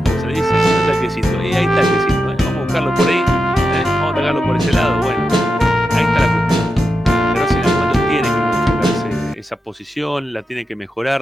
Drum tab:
HH |x-x-x-x-x-x-x-x-|x-x-x-x-x-x-----|x-x-x-x-x-x-x-x-|x-x-x-x-x-x-x-o-|
SD |----o-------o---|----o----o-----o|----o-------o---|----o-------o---|
BD |o-------o-----o-|o-----o-o-------|o-----o---o---o-|o--o--o----o----|